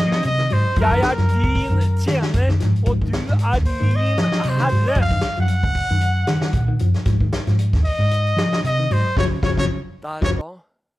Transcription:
0.00 0.22 F3 medium
0.00 0.23 D#5 loud
0.12 0.32 F#3 medium
0.12 snare medium
0.23 0.48 C3 loud
0.23 0.55 D#5 loud
0.23 closed hi-hat medium
0.38 0.48 D#3 medium
0.38 snare soft
0.50 0.65 G#2 medium
0.50 0.70 F#3 medium
0.50 0.79 C5 loud
0.50 open hi-hat medium
0.76 1.00 F#2 loud
0.76 0.88 F3 loud
0.76 kick medium
0.76 closed hi-hat medium
0.81 1.04 A#4 loud
0.91 1.11 D#3 medium
0.91 kick medium
0.91 closed hi-hat soft
1.02 snare medium
1.02 closed hi-hat medium
1.07 2.06 A#4 medium
1.17 1.41 F#2 medium
1.17 1.37 F3 medium
1.17 snare soft
1.17 closed hi-hat soft
1.29 closed hi-hat medium
1.44 1.55 C#2 medium
1.44 kick medium
1.55 muted fingered electric bass stroke soft
1.55 kick medium
1.55 open hi-hat medium
1.70 2.03 F#2 medium
1.70 1.90 D#3 medium
1.70 closed hi-hat soft
1.81 closed hi-hat medium
2.07 2.32 D#3 medium
2.07 snare medium
2.07 closed hi-hat medium
2.22 2.42 F#3 medium
2.22 snare medium
2.34 2.59 F#2 medium
2.34 kick medium
2.34 closed hi-hat medium
2.49 2.58 D#3 medium
2.49 snare soft
2.60 2.86 G#2 medium
2.60 2.79 F3 medium
2.60 snare soft
2.60 closed hi-hat medium
2.76 closed hi-hat soft
2.86 3.10 G#2 loud
2.86 2.98 F3 medium
2.86 kick medium
2.86 closed hi-hat medium
3.02 3.22 D#3 medium
3.02 kick medium
3.13 snare medium
3.13 closed hi-hat medium
3.27 3.52 G#2 medium
3.27 muted clean electric guitar stroke medium
3.27 snare soft
3.27 closed hi-hat soft
3.39 closed hi-hat medium
3.53 3.64 D#2 medium
3.53 kick medium
3.53 snare soft
3.53 closed hi-hat soft
3.65 3.97 C5 medium
3.65 muted fingered electric bass stroke soft
3.65 open hi-hat medium
3.80 4.14 G#2 medium
3.80 3.99 D#3 medium
3.91 closed hi-hat medium
3.96 4.21 D#5 loud
4.06 closed hi-hat soft
4.17 4.42 F3 medium
4.17 4.50 D#5 loud
4.17 snare medium
4.17 closed hi-hat medium
4.32 4.52 F#3 medium
4.32 snare medium
4.43 4.68 C3 loud
4.43 closed hi-hat medium
4.49 4.90 C5 medium
4.58 4.68 D#3 medium
4.58 snare soft
4.69 4.84 G#2 loud
4.69 4.90 F#3 medium
4.69 open hi-hat medium
4.88 4.99 D#5 medium
4.95 5.20 F#2 loud
4.95 5.07 F3 loud
4.95 kick medium
4.95 closed hi-hat medium
5.01 5.37 F5 loud
5.10 5.30 D#3 medium
5.10 kick medium
5.10 closed hi-hat soft
5.21 snare medium
5.21 closed hi-hat medium
5.36 5.61 F#2 medium
5.36 5.57 F3 medium
5.36 closed hi-hat soft
5.41 6.78 F#5 loud
5.48 closed hi-hat medium
5.63 5.74 C#2 medium
5.63 kick medium
5.74 kick medium
5.74 open hi-hat medium
5.89 6.23 F#2 medium
5.89 6.09 D#3 medium
5.89 closed hi-hat soft
6.01 closed hi-hat medium
6.27 6.51 D#3 medium
6.27 snare medium
6.27 closed hi-hat medium
6.41 6.61 F#3 medium
6.41 snare medium
6.53 6.77 A#2 loud
6.53 kick medium
6.53 closed hi-hat medium
6.68 6.77 D#3 medium
6.79 6.94 F#2 medium
6.79 6.99 F3 medium
6.79 closed hi-hat medium
6.94 snare soft
6.94 closed hi-hat soft
7.05 7.29 G#2 loud
7.05 7.17 F3 medium
7.05 kick medium
7.05 snare soft
7.05 closed hi-hat medium
7.21 7.40 D#3 medium
7.21 kick medium
7.32 snare medium
7.32 closed hi-hat medium
7.47 7.70 G#2 medium
7.47 7.66 F3 medium
7.47 snare soft
7.47 closed hi-hat soft
7.59 closed hi-hat medium
7.73 7.84 D#2 medium
7.73 kick medium
7.73 snare soft
7.73 closed hi-hat soft
7.84 8.60 D#5 loud
7.84 muted fingered electric bass stroke soft
7.84 open hi-hat medium
7.99 8.32 G#2 medium
7.99 muted clean electric guitar stroke medium
8.11 closed hi-hat medium
8.26 closed hi-hat soft
8.37 8.60 F3 medium
8.37 snare medium
8.37 closed hi-hat medium
8.52 8.71 F#3 medium
8.52 snare medium
8.64 8.87 C3 loud
8.64 8.94 D#5 loud
8.64 closed hi-hat medium
8.79 8.88 D#3 medium
8.91 9.03 G#2 medium
8.91 9.10 F#3 medium
8.91 9.18 C5 loud
8.91 open hi-hat medium
9.17 9.28 F#1 loud
9.17 9.26 C#3 medium
9.17 9.26 F3 loud
9.17 9.26 F#3 medium
9.17 9.25 C#5 loud
9.17 kick medium
9.17 snare medium
9.43 9.54 F#1 medium
9.43 9.52 C#3 medium
9.43 9.53 F3 loud
9.43 9.52 F#3 medium
9.43 9.51 C#5 medium
9.43 kick medium
9.43 snare medium
9.57 9.67 F#1 loud
9.57 9.66 C#3 loud
9.57 9.66 F3 medium
9.57 9.66 F#3 medium
9.57 9.65 C#5 loud
9.57 kick medium
9.57 snare medium
10.21 10.33 F#1 loud
10.21 10.31 C#3 medium
10.21 10.31 F3 medium
10.21 10.31 F#3 medium
10.21 10.31 C#5 loud
10.21 kick medium
10.21 snare medium

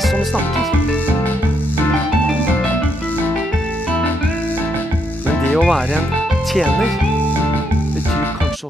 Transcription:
0.03 0.59 F1 medium
0.03 0.21 C5 medium
0.03 bombo low medium
0.03 bombo rim medium
0.03 cowbell loud
0.03 high conga soft
0.03 long guiro medium
0.21 0.40 A4 medium
0.37 0.62 C4 medium
0.37 0.62 F4 medium
0.37 0.56 G4 medium
0.37 0.62 A4 medium
0.37 bombo rim medium
0.37 cowbell medium
0.37 high conga medium
0.37 short guiro medium
0.55 0.72 E4 loud
0.55 bombo rim medium
0.55 short guiro medium
0.72 1.01 F1 medium
0.72 0.90 D4 loud
0.72 bombo low medium
0.72 bombo rim medium
0.72 cowbell medium
0.72 long guiro medium
0.88 1.57 A4 medium
1.07 1.36 C2 medium
1.07 1.32 C4 medium
1.07 1.32 F4 medium
1.07 1.32 A4 medium
1.07 bombo low medium
1.07 bombo rim medium
1.07 cowbell medium
1.07 high conga medium
1.07 low timbale medium
1.07 short guiro medium
1.26 bombo rim medium
1.26 short guiro medium
1.42 1.99 D2 medium
1.42 bombo low medium
1.42 bombo rim medium
1.42 cowbell loud
1.42 high conga soft
1.42 long guiro medium
1.77 2.02 D4 medium
1.77 2.02 F4 medium
1.77 2.02 A4 loud
1.77 bombo rim medium
1.77 cowbell medium
1.77 high conga medium
1.77 high timbale loud
1.77 short guiro medium
1.90 2.11 G5 loud
1.90 high timbale medium
1.94 bombo rim medium
1.94 low conga medium
1.94 short guiro medium
2.01 high timbale medium
2.12 2.41 D2 medium
2.12 2.29 A5 medium
2.12 bombo low medium
2.12 bombo rim medium
2.12 cowbell medium
2.12 high conga soft
2.12 low timbale loud
2.12 long guiro medium
2.24 high timbale medium
2.29 2.46 D5 loud
2.29 high conga medium
2.36 low timbale medium
2.47 2.76 B1 medium
2.47 2.72 D4 medium
2.47 2.72 F4 medium
2.47 2.72 A4 medium
2.47 2.64 C5 medium
2.47 bombo low medium
2.47 bombo rim medium
2.47 cowbell medium
2.47 high conga medium
2.47 low timbale medium
2.47 short guiro medium
2.64 2.81 E5 loud
2.64 bombo rim medium
2.64 low conga medium
2.64 short guiro medium
2.70 low timbale medium
2.82 3.39 A1 medium
2.82 2.87 D4 medium
2.82 bombo low medium
2.82 bombo rim medium
2.82 high conga soft
2.82 long guiro medium
3.02 3.37 E4 medium
3.17 3.42 C4 medium
3.17 3.42 E4 medium
3.17 3.42 A4 medium
3.17 bombo rim medium
3.17 high conga medium
3.17 short guiro medium
3.36 3.51 G4 medium
3.36 bombo rim medium
3.36 short guiro medium
3.52 3.81 A1 medium
3.52 3.85 A4 loud
3.52 bombo low medium
3.52 bombo rim medium
3.52 high conga soft
3.52 long guiro medium
3.87 4.15 E2 medium
3.87 4.11 C4 medium
3.87 4.05 E4 medium
3.87 4.12 E4 medium
3.87 4.12 A4 medium
3.87 bombo rim medium
3.87 high conga medium
3.87 short guiro medium
4.03 4.08 D4 medium
4.03 bombo rim medium
4.03 short guiro medium
4.21 4.79 A1 medium
4.21 5.22 E4 medium
4.21 bombo low medium
4.21 bombo rim medium
4.21 high conga soft
4.21 long guiro medium
4.56 4.81 C4 medium
4.56 4.81 E4 medium
4.56 4.81 A4 medium
4.56 bombo rim medium
4.56 high conga medium
4.56 short guiro medium
4.74 bombo rim medium
4.74 low conga medium
4.74 short guiro medium
4.91 5.20 A1 medium
4.91 bombo low medium
4.91 bombo rim medium
4.91 high conga soft
4.91 long guiro medium
5.26 5.55 E2 medium
5.26 5.51 C4 medium
5.26 5.51 E4 medium
5.26 5.51 A4 loud
5.26 bombo low medium
5.26 bombo rim medium
5.26 high conga medium
5.26 low conga medium
5.26 short guiro medium
5.44 bombo rim medium
5.44 short guiro medium
5.61 6.17 F1 medium
5.61 5.67 F4 medium
5.61 bombo low medium
5.61 bombo rim medium
5.61 high conga soft
5.61 long guiro medium
5.79 6.15 G4 loud
5.95 6.21 C4 medium
5.95 6.21 F4 medium
5.95 6.21 A4 medium
5.95 bombo rim medium
5.95 high conga medium
5.95 short guiro medium
6.12 6.29 A4 medium
6.12 bombo rim medium
6.12 short guiro medium
6.30 6.59 F1 medium
6.30 6.63 C5 loud
6.30 bombo low medium
6.30 bombo rim medium
6.30 high conga soft
6.30 long guiro medium
6.64 6.94 C2 medium
6.64 6.90 C4 medium
6.64 6.90 F4 medium
6.64 6.83 A4 loud
6.64 6.90 A4 medium
6.64 bombo low medium
6.64 bombo rim medium
6.64 high conga medium
6.64 short guiro medium
6.81 6.98 G4 medium
6.81 bombo rim medium
6.81 short guiro medium
6.99 7.57 D2 medium
6.99 7.70 A4 medium
6.99 bombo low medium
6.99 bombo rim medium
6.99 high conga soft
6.99 long guiro medium
7.36 7.60 D4 medium
7.36 7.60 F4 medium
7.36 7.61 A4 medium
7.36 bombo rim medium
7.36 high conga medium
7.36 short guiro medium
7.53 bombo rim medium
7.53 low conga medium
7.53 short guiro medium
7.70 7.99 D2 medium
7.70 8.01 G4 medium
7.70 bombo low medium
7.70 bombo rim medium
7.70 high conga soft
7.70 long guiro medium
8.05 8.34 A1 medium
8.05 8.30 D4 medium
8.05 8.30 F4 medium
8.05 8.31 A4 medium
8.05 bombo low medium
8.05 bombo rim medium
8.05 high conga medium
8.05 low conga medium
8.05 short guiro medium
8.23 bombo rim medium
8.23 short guiro medium
8.40 8.57 A1 medium
8.40 8.57 D5 loud
8.40 bombo low medium
8.40 bombo rim medium
8.40 high conga soft
8.40 high timbale medium
8.40 long guiro medium

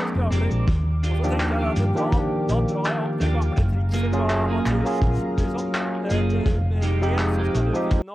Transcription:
0.00 0.70 F3 loud
0.00 0.64 G#3 medium
0.00 0.67 G#3 medium
0.00 0.69 A#3 medium
0.00 0.69 C4 medium
0.00 0.70 D4 medium
0.00 0.70 G#4 loud
0.00 0.65 C5 medium
0.00 0.65 A#5 medium
0.00 3.53 D6 medium
0.14 0.27 F1 medium
0.14 muted clean electric guitar stroke medium
0.31 0.46 F1 loud
0.31 0.67 C4 loud
0.31 0.68 D4 loud
0.31 0.68 G4 loud
0.31 closed hi-hat medium
0.31 cabasa medium
0.51 0.64 A#1 medium
0.51 cabasa soft
0.68 1.69 D#2 loud
0.68 3.54 G4 medium
0.68 8.02 F5 medium
0.68 kick loud
0.68 closed hi-hat medium
0.68 cabasa soft
1.03 1.32 D4 loud
1.03 1.32 F4 loud
1.03 1.32 G4 loud
1.03 closed hi-hat medium
1.03 cabasa medium
1.24 1.92 D#3 medium
1.24 1.91 F3 loud
1.24 1.91 A#3 medium
1.24 1.92 D4 medium
1.24 1.92 G4 loud
1.24 cabasa medium
1.40 clap loud
1.40 closed hi-hat medium
1.40 cabasa soft
1.59 1.86 D4 medium
1.59 1.86 F4 medium
1.59 1.87 G4 loud
1.76 1.91 G2 medium
1.76 closed hi-hat medium
1.76 cabasa medium
1.95 3.56 D#3 medium
1.95 3.55 F3 medium
1.95 3.55 A#3 medium
1.95 3.55 D4 medium
1.95 3.56 G4 loud
1.95 cabasa medium
2.12 kick loud
2.12 closed hi-hat medium
2.12 cabasa soft
2.31 muted clean electric guitar stroke soft
2.49 2.63 A#1 medium
2.49 closed hi-hat medium
2.49 cabasa medium
2.68 cabasa soft
2.84 clap loud
2.84 closed hi-hat medium
2.84 cabasa soft
3.04 muted clean electric guitar stroke medium
3.20 3.48 D#2 loud
3.20 3.57 D4 loud
3.20 3.57 F4 loud
3.20 3.58 G4 loud
3.20 closed hi-hat medium
3.20 cabasa medium
3.42 cabasa soft
3.57 4.59 F#1 loud
3.57 6.43 G#4 medium
3.57 6.43 A#5 medium
3.57 kick loud
3.57 closed hi-hat medium
3.57 cabasa soft
3.92 4.21 A#3 loud
3.92 4.21 F4 loud
3.92 4.22 G#4 loud
3.92 closed hi-hat medium
3.92 cabasa medium
4.13 4.80 F#3 loud
4.13 4.81 A#3 medium
4.13 4.81 C#4 medium
4.13 4.81 F4 medium
4.13 4.81 G#4 loud
4.13 cabasa medium
4.30 clap loud
4.30 closed hi-hat medium
4.30 cabasa soft
4.48 4.75 A#3 medium
4.48 4.75 F4 medium
4.48 4.76 G#4 loud
4.66 4.80 A#1 medium
4.66 clap medium
4.66 closed hi-hat medium
4.66 cabasa medium
4.84 6.44 F#3 medium
4.84 6.44 A#3 medium
4.84 6.44 C#4 medium
4.84 6.45 F4 medium
4.84 6.45 G#4 loud
4.84 cabasa medium
5.01 5.16 A#1 loud
5.01 muted clean electric guitar stroke soft
5.01 kick loud
5.01 closed hi-hat medium
5.01 cabasa soft
5.21 muted clean electric guitar stroke soft
5.38 kick medium
5.38 closed hi-hat medium
5.38 cabasa medium
5.58 cabasa medium
5.74 clap loud
5.74 closed hi-hat medium
5.74 cabasa soft
5.93 muted clean electric guitar stroke medium
6.09 6.38 F#1 loud
6.09 6.46 A#3 loud
6.09 6.46 F4 loud
6.09 6.47 G#4 loud
6.09 closed hi-hat medium
6.09 cabasa medium
6.30 cabasa soft
6.46 7.47 F1 loud
6.46 8.02 G#3 medium
6.46 8.02 G5 medium
6.46 8.02 D#6 medium
6.46 kick loud
6.46 closed hi-hat medium
6.46 cabasa soft
6.81 7.10 G#3 loud
6.81 7.10 D#4 loud
6.81 7.11 G4 loud
6.81 closed hi-hat medium
6.81 cabasa medium
7.02 7.69 F3 loud
7.02 7.70 G#3 medium
7.02 7.70 C4 medium
7.02 7.70 D#4 medium
7.02 7.70 G4 loud
7.02 cabasa medium
7.19 clap loud
7.19 closed hi-hat medium
7.19 cabasa soft
7.37 7.64 G#3 medium
7.37 7.65 D#4 medium
7.37 7.65 G4 loud
7.54 7.69 A#1 loud
7.54 closed hi-hat medium
7.54 cabasa medium
7.73 8.02 F3 medium
7.73 8.02 G#3 medium
7.73 8.02 C4 medium
7.73 8.02 D#4 medium
7.73 8.02 G4 loud
7.73 cabasa medium
7.90 muted clean electric guitar stroke soft
7.90 kick loud
7.90 closed hi-hat medium
7.90 cabasa soft

